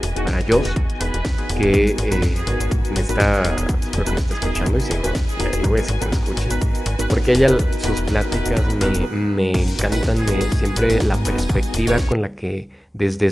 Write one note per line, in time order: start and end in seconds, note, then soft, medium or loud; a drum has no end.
0.00 0.12 E1 loud
0.00 1.72 E3 medium
0.00 1.72 D#5 medium
0.00 3.40 G#5 medium
0.00 open hi-hat loud
0.16 0.29 E1 medium
0.16 0.29 B3 medium
0.16 0.30 D#4 medium
0.16 0.29 F#4 medium
0.16 0.30 F#4 medium
0.16 0.30 G#4 medium
0.16 closed hi-hat soft
0.27 0.37 E2 loud
0.27 kick loud
0.27 snare loud
0.27 closed hi-hat medium
0.41 closed hi-hat soft
0.51 0.61 E1 medium
0.51 0.98 B3 medium
0.51 0.98 D#4 medium
0.51 0.98 F#4 medium
0.51 0.98 G#4 medium
0.51 open hi-hat medium
0.65 0.73 E1 medium
0.65 0.72 F#4 medium
0.65 closed hi-hat soft
0.76 0.85 E2 medium
0.76 0.85 F#4 medium
0.76 kick loud
0.76 closed hi-hat medium
0.90 closed hi-hat soft
1.00 1.10 E1 medium
1.00 1.16 B3 medium
1.00 1.16 D#4 medium
1.00 1.16 F#4 medium
1.00 1.16 G#4 medium
1.00 1.49 B4 medium
1.00 open hi-hat loud
1.14 1.22 E1 medium
1.14 closed hi-hat soft
1.25 1.34 E2 medium
1.25 kick loud
1.25 snare loud
1.25 closed hi-hat medium
1.38 1.71 B3 loud
1.38 1.71 D#4 medium
1.38 1.71 F#4 medium
1.38 1.71 G#4 loud
1.38 closed hi-hat soft
1.49 1.59 E1 loud
1.49 open hi-hat medium
1.63 1.70 E1 medium
1.63 closed hi-hat medium
1.73 1.83 G#2 loud
1.73 1.96 B3 medium
1.73 1.97 D#4 medium
1.73 1.97 F#4 medium
1.73 3.43 F#4 medium
1.73 1.97 A#4 medium
1.73 3.43 B4 medium
1.73 kick loud
1.73 closed hi-hat medium
1.73 cabasa medium
1.87 closed hi-hat soft
1.87 cabasa soft
1.98 2.07 G#1 loud
1.98 open hi-hat loud
2.11 2.24 G#1 medium
2.11 2.25 B3 medium
2.11 2.25 D#4 medium
2.11 2.25 F#4 medium
2.11 2.25 A#4 medium
2.11 2.24 B4 medium
2.11 closed hi-hat soft
2.11 cabasa medium
2.22 2.32 G#2 loud
2.22 kick loud
2.22 snare loud
2.22 closed hi-hat medium
2.22 cabasa medium
2.36 2.69 G#4 medium
2.36 closed hi-hat soft
2.36 cabasa soft
2.46 2.56 G#1 loud
2.46 2.69 B3 medium
2.46 2.69 D#4 medium
2.46 2.70 F#4 medium
2.46 2.70 A#4 medium
2.46 open hi-hat medium
2.60 2.68 G#1 medium
2.60 closed hi-hat soft
2.60 cabasa medium
2.71 2.81 G#2 loud
2.71 2.94 B3 medium
2.71 2.94 D#4 medium
2.71 2.94 F#4 medium
2.71 2.94 A#4 medium
2.71 kick loud
2.71 closed hi-hat medium
2.71 cabasa medium
2.85 closed hi-hat soft
2.85 cabasa soft
2.96 3.05 G#1 loud
2.96 open hi-hat loud
3.09 3.17 G#1 medium
3.09 3.22 B3 medium
3.09 3.22 D#4 medium
3.09 3.22 F#4 medium
3.09 3.23 A#4 medium
3.09 3.21 B4 medium
3.09 closed hi-hat soft
3.09 cabasa medium
3.20 3.29 G#2 medium
3.20 kick loud
3.20 snare loud
3.20 closed hi-hat medium
3.20 cabasa medium
3.33 3.67 G#4 medium
3.33 cabasa soft
3.44 3.54 E1 loud
3.44 3.67 B3 medium
3.44 3.67 D#4 medium
3.44 5.62 E4 medium
3.44 3.67 F#4 medium
3.44 3.67 A#4 medium
3.44 5.62 D#5 medium
3.44 9.02 G#5 medium
3.44 open hi-hat medium
3.58 3.66 E1 medium
3.58 closed hi-hat medium
3.58 cabasa medium
3.68 3.78 E2 loud
3.68 3.92 B3 medium
3.68 3.92 D#4 medium
3.68 3.92 F#4 medium
3.68 3.92 A#4 medium
3.68 kick loud
3.68 closed hi-hat medium
3.68 cabasa medium
3.82 closed hi-hat soft
3.82 cabasa soft
3.93 4.02 E1 loud
3.93 open hi-hat loud
4.06 4.19 E1 medium
4.06 4.20 B3 medium
4.06 4.20 D#4 medium
4.06 4.20 F#4 medium
4.06 4.20 A#4 medium
4.06 4.19 B4 medium
4.06 closed hi-hat soft
4.06 cabasa medium
4.17 4.27 E2 loud
4.17 kick loud
4.17 snare loud
4.17 closed hi-hat medium
4.17 cabasa medium
4.31 4.65 G#4 medium
4.31 closed hi-hat soft
4.31 cabasa soft
4.41 4.51 E1 loud
4.41 4.64 B3 medium
4.41 4.65 D#4 medium
4.41 4.65 F#4 medium
4.41 4.65 A#4 medium
4.41 open hi-hat medium
4.55 4.63 E1 medium
4.55 closed hi-hat medium
4.55 cabasa medium
4.66 4.76 E2 loud
4.66 4.89 B3 medium
4.66 4.89 D#4 medium
4.66 4.89 F#4 medium
4.66 4.90 A#4 medium
4.66 kick loud
4.66 closed hi-hat medium
4.66 cabasa medium
4.80 closed hi-hat soft
4.80 cabasa soft
4.91 5.00 E1 loud
4.91 open hi-hat loud
5.04 5.12 E1 medium
5.04 5.17 B3 medium
5.04 5.17 D#4 medium
5.04 5.18 F#4 medium
5.04 5.18 A#4 medium
5.04 5.17 B4 medium
5.04 closed hi-hat medium
5.04 cabasa medium
5.15 5.24 E2 medium
5.15 kick loud
5.15 snare loud
5.15 closed hi-hat medium
5.15 cabasa medium
5.29 5.62 G#4 medium
5.29 cabasa soft
5.39 5.49 E1 loud
5.39 5.62 B3 medium
5.39 5.62 D#4 medium
5.39 5.62 F#4 medium
5.39 5.62 A#4 medium
5.39 open hi-hat medium
5.53 5.61 E1 medium
5.53 closed hi-hat medium
5.53 cabasa medium
5.63 5.73 G#2 loud
5.63 5.87 B3 medium
5.63 5.87 D#4 medium
5.63 5.87 F#4 medium
5.63 7.33 F#4 medium
5.63 5.87 A#4 loud
5.63 7.33 B4 medium
5.63 kick loud
5.63 closed hi-hat medium
5.63 cabasa medium
5.77 closed hi-hat soft
5.77 cabasa soft
5.88 5.98 G#1 loud
5.88 open hi-hat loud
6.01 6.14 G#1 medium
6.01 6.11 B3 medium
6.01 6.11 D#4 medium
6.01 6.11 F#4 medium
6.01 6.11 A#4 medium
6.01 6.11 B4 medium
6.01 closed hi-hat medium
6.01 cabasa medium
6.12 6.22 G#2 loud
6.12 6.35 B3 medium
6.12 6.36 D#4 medium
6.12 6.36 F#4 medium
6.12 6.36 A#4 loud
6.12 kick loud
6.12 snare loud
6.12 closed hi-hat medium
6.12 cabasa medium
6.26 closed hi-hat soft
6.26 cabasa soft
6.37 6.46 G#1 loud
6.37 open hi-hat medium
6.50 6.58 G#1 medium
6.50 6.59 B3 medium
6.50 6.60 D#4 medium
6.50 6.60 F#4 medium
6.50 6.60 A#4 medium
6.50 6.60 B4 medium
6.50 closed hi-hat medium
6.50 cabasa medium
6.61 6.71 G#2 medium
6.61 6.84 B3 medium
6.61 6.84 D#4 medium
6.61 6.85 F#4 medium
6.61 6.85 A#4 medium
6.61 kick loud
6.61 closed hi-hat medium
6.61 cabasa medium
6.75 closed hi-hat soft
6.75 cabasa soft
6.86 6.95 G#1 loud
6.86 open hi-hat loud
6.99 7.07 G#1 medium
6.99 7.08 B3 medium
6.99 7.08 D#4 medium
6.99 7.08 F#4 medium
6.99 7.09 A#4 medium
6.99 7.09 B4 loud
6.99 closed hi-hat medium
6.99 cabasa medium
7.10 7.20 G#2 medium
7.10 7.33 B3 medium
7.10 7.33 D#4 medium
7.10 7.33 F#4 medium
7.10 7.33 A#4 loud
7.10 kick loud
7.10 snare loud
7.10 closed hi-hat medium
7.10 cabasa medium
7.24 cabasa soft
7.34 7.44 E1 loud
7.34 9.04 E4 medium
7.34 9.04 D#5 medium
7.34 open hi-hat medium
7.47 7.56 E1 medium
7.47 7.57 B3 medium
7.47 7.57 D#4 medium
7.47 7.57 F#4 medium
7.47 7.57 A#4 loud
7.47 7.57 B4 medium
7.47 closed hi-hat medium
7.47 cabasa medium
7.59 7.68 E2 loud
7.59 7.82 D#4 medium
7.59 7.82 F#4 medium
7.59 7.82 A#4 loud
7.59 7.74 B4 medium
7.59 kick loud
7.59 closed hi-hat medium
7.59 cabasa medium
7.73 closed hi-hat soft
7.73 cabasa soft
7.83 7.93 E1 loud
7.83 8.06 B3 medium
7.83 8.06 D#4 medium
7.83 8.06 F#4 medium
7.83 8.06 A#4 loud
7.83 7.98 B4 medium
7.83 open hi-hat loud
7.97 8.09 E1 medium
7.97 closed hi-hat medium
7.97 cabasa medium
8.07 8.17 E2 loud
8.07 8.30 B3 medium
8.07 8.30 D#4 medium
8.07 8.31 F#4 medium
8.07 8.31 A#4 loud
8.07 8.22 B4 medium
8.07 kick loud
8.07 snare loud
8.07 closed hi-hat medium
8.07 cabasa medium
8.21 closed hi-hat soft
8.21 cabasa soft
8.32 8.41 E1 loud
8.32 8.55 B3 medium
8.32 8.55 D#4 medium
8.32 8.55 F#4 medium
8.32 8.55 A#4 medium
8.32 8.47 B4 medium
8.32 open hi-hat medium
8.46 8.53 E1 medium
8.46 closed hi-hat medium
8.46 cabasa medium
8.56 8.66 E2 loud
8.56 8.79 B3 medium
8.56 8.79 D#4 medium
8.56 8.79 F#4 medium
8.56 8.79 A#4 medium
8.56 8.71 B4 loud
8.56 kick loud
8.56 closed hi-hat medium
8.56 cabasa medium
8.70 closed hi-hat soft
8.70 cabasa soft
8.80 8.90 E1 loud
8.80 9.03 B3 medium
8.80 9.04 D#4 medium
8.80 9.04 F#4 medium
8.80 9.04 A#4 loud
8.80 8.95 B4 medium
8.80 open hi-hat loud
8.94 9.02 E1 medium
8.94 closed hi-hat medium
8.94 cabasa medium
9.54 9.64 G#2 loud
9.54 9.77 B3 medium
9.54 11.23 B3 medium
9.54 9.77 D#4 medium
9.54 11.23 F#4 medium
9.54 9.77 F#4 medium
9.54 9.77 A#4 loud
9.54 12.12 G#5 medium
9.54 kick loud
9.54 closed hi-hat medium
9.54 crash loud
9.54 tambourine medium
9.54 cabasa soft
9.67 closed hi-hat soft
9.67 tambourine soft
9.67 cabasa soft
9.79 9.88 G#1 loud
9.79 open hi-hat loud
9.79 cabasa medium
9.91 10.04 G#1 medium
9.91 10.05 B3 medium
9.91 10.05 D#4 medium
9.91 10.05 F#4 medium
9.91 10.05 A#4 medium
9.91 10.04 B4 medium
9.91 closed hi-hat soft
9.91 tambourine medium
9.91 cabasa soft
10.03 10.12 G#2 loud
10.03 kick loud
10.03 snare loud
10.03 closed hi-hat medium
10.03 cabasa soft
10.16 10.74 G#4 loud
10.16 closed hi-hat soft
10.16 tambourine soft
10.16 cabasa soft
10.27 10.37 G#1 loud
10.27 10.73 B3 medium
10.27 10.73 D#4 medium
10.27 10.74 F#4 medium
10.27 10.74 A#4 loud
10.27 open hi-hat medium
10.27 cabasa medium
10.41 10.48 G#1 medium
10.41 closed hi-hat soft
10.41 tambourine medium
10.41 cabasa soft
10.52 10.61 G#2 medium
10.52 kick loud
10.52 closed hi-hat medium
10.52 cabasa soft
10.65 closed hi-hat soft
10.65 tambourine soft
10.65 cabasa soft
10.76 10.86 G#1 loud
10.76 10.91 B4 medium
10.76 open hi-hat loud
10.76 cabasa medium
10.89 10.97 G#1 medium
10.89 11.10 B3 medium
10.89 11.10 D#4 medium
10.89 11.10 F#4 medium
10.89 11.10 A#4 medium
10.89 closed hi-hat soft
10.89 tambourine medium
10.89 cabasa soft
11.00 11.26 G#2 loud
11.00 kick loud
11.00 snare loud
11.00 closed hi-hat medium
11.00 cabasa soft
11.14 11.22 B3 medium
11.14 11.22 D#4 medium
11.14 11.22 F#4 medium
11.14 11.23 A#4 medium
11.14 closed hi-hat soft
11.14 tambourine soft
11.14 cabasa soft
11.25 11.34 E1 loud
11.25 11.47 B3 medium
11.25 11.47 D#4 medium
11.25 12.12 D#4 medium
11.25 11.47 F#4 medium
11.25 11.47 B4 loud
11.25 12.12 D#5 medium
11.25 open hi-hat medium
11.25 cabasa medium
11.38 11.46 E1 medium
11.38 closed hi-hat soft
11.38 tambourine medium
11.38 cabasa soft
11.49 11.59 E2 loud
11.49 11.72 B3 medium
11.49 11.72 D#4 medium
11.49 11.72 F#4 medium
11.49 11.73 G#4 loud
11.49 kick loud
11.49 closed hi-hat medium
11.49 tambourine medium
11.49 cabasa soft
11.62 closed hi-hat soft
11.62 tambourine soft
11.62 cabasa soft
11.74 11.83 E1 loud
11.74 open hi-hat loud
11.74 cabasa medium
11.87 12.00 E1 medium
11.87 12.00 B3 medium
11.87 12.00 D#4 medium
11.87 12.01 F#4 medium
11.87 12.01 G#4 medium
11.87 12.12 C#5 loud
11.87 closed hi-hat soft
11.87 tambourine medium
11.87 cabasa soft
11.98 12.07 E2 loud
11.98 kick loud
11.98 snare loud
11.98 closed hi-hat medium
11.98 cabasa soft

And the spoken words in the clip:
para Joss que eh, me está, espero que me esté escuchando y si no, le, voy a decir que me escuche, porque ella, sus pláticas me, me encantan, me, siempre la perspectiva con la que desde